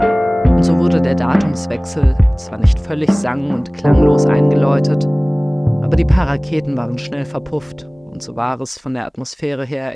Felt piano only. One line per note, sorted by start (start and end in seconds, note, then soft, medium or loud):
0.00 0.41 G2 medium
0.00 0.41 F3 medium
0.00 0.42 A#3 medium
0.00 0.47 F4 medium
0.00 0.47 G4 medium
0.00 3.03 A4 medium
0.00 0.47 D5 medium
0.00 0.47 E5 medium
0.00 3.01 F5 medium
0.45 3.89 F2 medium
0.45 3.89 F3 medium
0.45 3.89 C4 medium
3.84 7.44 D3 medium
3.89 7.48 G3 medium
3.93 7.53 C4 medium
3.98 7.57 F4 medium
4.02 7.62 A4 medium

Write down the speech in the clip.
Und so wurde der Datumswechsel zwar nicht völlig sang- und klanglos eingeläutet, aber die paar Raketen waren schnell verpufft, und so war es von der Atmosphäre her